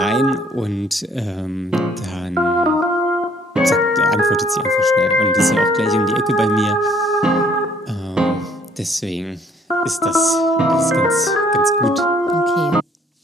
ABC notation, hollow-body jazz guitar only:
X:1
M:4/4
L:1/8
Q:"Swing" 1/4=131
K:Cm
V:1 name="Hollow-body jazz guitar" clef=bass
z6 z [B,,F,A,_D] | z6 z [F,,E,A,C] | z6 z [F,,E,A,C] | z6 z [F,,E,A,C] |
z3 [F,,E,A,C] z4 | z6 [C,=E,B,^D]2 | z6 z [F,,E,A,C] |]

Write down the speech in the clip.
rein und ähm, dann sagt, antwortet sie einfach schnell. Und ist ja auch gleich um die Ecke bei mir. Ähm, deswegen ist das alles ganz, ganz gut. Okay.